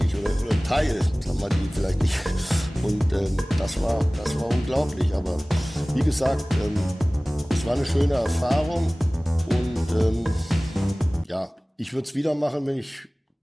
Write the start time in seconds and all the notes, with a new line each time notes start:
0.01 kick, closed hi-hat, shaker
0.14 snare, open hi-hat, shaker
0.25 F#1, cross-stick, closed hi-hat, open hi-hat
0.39 closed hi-hat, shaker
0.51 kick, snare, closed hi-hat, shaker
0.63 snare, closed hi-hat, shaker
0.76 F#1, closed hi-hat, open hi-hat
0.89 closed hi-hat, shaker
1.01 kick, closed hi-hat, shaker
1.14 F#1, closed hi-hat, shaker
1.26 F#1, closed hi-hat, open hi-hat
1.38 snare, closed hi-hat, shaker
1.50 kick, snare, closed hi-hat, shaker
1.64 closed hi-hat, shaker
1.75 F#1, snare, closed hi-hat, open hi-hat
1.89 F#1, closed hi-hat, shaker
2.00 kick, closed hi-hat, shaker
2.14 open hi-hat, shaker
2.26 F#1, cross-stick, closed hi-hat, open hi-hat
2.38 closed hi-hat, shaker
2.51 kick, snare, closed hi-hat, open hi-hat, shaker
2.64 closed hi-hat, shaker
2.75 B1, snare, closed hi-hat, open hi-hat
2.89 closed hi-hat, shaker
3.01 kick, closed hi-hat, shaker
3.14 F#2, closed hi-hat, shaker
3.26 F#1, closed hi-hat, open hi-hat
3.38 cross-stick, closed hi-hat, shaker
3.51 kick, snare, closed hi-hat, shaker
3.64 snare, closed hi-hat, shaker
3.75 F#1, snare, closed hi-hat, open hi-hat
3.89 D2, snare, closed hi-hat, shaker
4.01 kick, closed hi-hat, shaker
4.14 snare, open hi-hat, shaker
4.25 D2, cross-stick, closed hi-hat, open hi-hat
4.39 closed hi-hat, shaker
4.50 kick, snare, closed hi-hat, shaker
4.63 snare, closed hi-hat, shaker
4.75 D2, closed hi-hat, open hi-hat
4.89 closed hi-hat, shaker
5.00 kick, closed hi-hat, shaker
5.13 D2, closed hi-hat, shaker
5.26 D2, closed hi-hat, open hi-hat
5.38 snare, closed hi-hat, shaker
5.51 kick, snare, closed hi-hat, shaker
5.64 closed hi-hat, shaker
5.76 D2, snare, closed hi-hat, open hi-hat
5.89 D2, closed hi-hat, shaker
6.01 kick, closed hi-hat, shaker
6.14 open hi-hat, shaker
6.25 D2, cross-stick, closed hi-hat, open hi-hat
6.39 closed hi-hat, shaker
6.51 kick, snare, closed hi-hat, open hi-hat, shaker
6.64 closed hi-hat, shaker
6.76 F#2, snare, closed hi-hat, open hi-hat
6.89 closed hi-hat, shaker
7.00 kick, closed hi-hat, shaker
7.14 D2, closed hi-hat, shaker
7.26 D2, closed hi-hat, open hi-hat
7.39 closed hi-hat, shaker
7.51 kick, snare, closed hi-hat, shaker
7.64 snare, closed hi-hat, shaker
7.75 D2, snare, closed hi-hat, open hi-hat
7.89 E2, snare, closed hi-hat, shaker
8.00 kick, closed hi-hat, shaker
8.13 snare, open hi-hat, shaker
8.25 E2, cross-stick, closed hi-hat, open hi-hat
8.39 closed hi-hat, shaker
8.50 kick, snare, closed hi-hat, shaker
8.63 snare, closed hi-hat, shaker
8.76 E2, closed hi-hat, open hi-hat
8.89 closed hi-hat, shaker
9.01 kick, closed hi-hat, shaker
9.14 E2, closed hi-hat, shaker
9.26 E2, closed hi-hat, open hi-hat
9.39 snare, closed hi-hat, shaker
9.50 kick, snare, closed hi-hat, shaker
9.64 closed hi-hat, shaker
9.76 E2, snare, closed hi-hat, open hi-hat
9.89 E2, closed hi-hat, shaker
10.00 kick, closed hi-hat, shaker
10.14 open hi-hat, shaker
10.25 E2, kick, cross-stick, closed hi-hat, open hi-hat
10.38 closed hi-hat, shaker
10.51 kick, snare, closed hi-hat, open hi-hat, shaker
10.64 closed hi-hat, shaker
10.75 G2, snare, closed hi-hat, open hi-hat
10.89 closed hi-hat, shaker
11.01 kick, closed hi-hat, shaker
11.14 E2, closed hi-hat, shaker